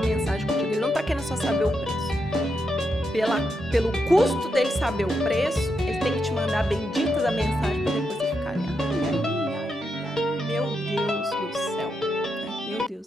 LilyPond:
<<
  \new Staff \with { instrumentName = "Clean electric guitar" } { \time 4/4 \key e \dorian \tempo 4 = 130 a'8 g'8 d''16 a'8 d''16 cis''8 b'8 cis''16 d''8 cis''16 | b'8 g'8 d''16 b'8 d''16 cis''8 b'8 cis''16 d''8 cis''16 | b'8 g'8 d''16 b'8 d''16 cis''8 b'8 cis''16 d''8 cis''16 | a'8 fis'8 cis''16 a'8 d''16 cis''8 b'8 cis''16 d''8 cis''16 |
a'8 fis'8 cis''16 a'8 d''16 cis''8 b'8 cis''16 d''8 cis''16 | e''8 cis''8 d''16 bes'8 a'16 bes'8 d''8 bes'16 g'8 bes'16 | e''8 b'8 cis''16 a'8 g'16 a'8 cis''8 a'16 g'8 b'16 | }
  \new Staff \with { instrumentName = "Clean electric guitar" } { \time 4/4 \key e \dorian << { g8 d'8 g'8 g8 d'8 g4. | g8 d'8 e'16 g'16 g8 d'8 g4. | g8 d'8 e'16 g'16 g8 d'8 g4.~ | g8 g16 a16 b16 cis'16 e'8 a8 cis'8 a4 |
<d b d' fis'>8 b8 b16 d'16 fis'8 b8 d'4. | g'8 e'8 g16 bes16 e'8 bes4 g'8 e'8 | g'8 cis'8 g8 cis'8 g4 g'8 cis'8 | } \\ { <a, d>2. d8 e,8~ | e,2. e8 e,8~ | e,2. e8 e,8 | fis,2.~ fis,8 fis8 |
d,2. e,8 fis,8 | g,4. d4 d4. | a,4. e4 e,4. | } >> }
  \new Staff \with { instrumentName = "Fingered electric bass" } { \clef bass \time 4/4 \key e \dorian e,8. cis,16 a,8 r4 r16 f,,8. e,,16 r16 | e,,8. g,,16 e,,2 r16 d,16 r16 e,,16 | b,,8. a,,16 e,8 r4 r16 e,,8. f,,16 r16 | fis,,8. a,,16 fis,,2 r16 e,,16 r16 a,,16 |
d,8. fis,16 d8 r4 r16 d,8. gis,,16 r16 | r1 | r1 | }
  \new DrumStaff \with { instrumentName = "Drums" } \drummode { \time 4/4 <hh bd>8 <hh bd>8 <hh sn>8 hh8 hh16 bd16 hh8 <hh sn>8 <hh bd>8 | hh8 <hh bd>8 <hh sn>8 hh8 hh16 bd16 hh8 <hh sn>8 hh8 | <hh bd>8 <hh bd>8 <hh sn>8 hh16 sn16 hh16 bd16 hh8 <hh sn>8 hh8 | <hh bd>8 <hh bd sn>8 <hh sn>8 hh8 hh16 <bd sn>16 hh8 <hh sn>8 hh8 |
<hh bd>8 <hh bd>8 <hh sn>8 hh16 sn16 bd8 toml8 sn16 sn16 sn16 tomfh16 | r4 r4 r4 r4 | r4 r4 r4 r4 | }
>>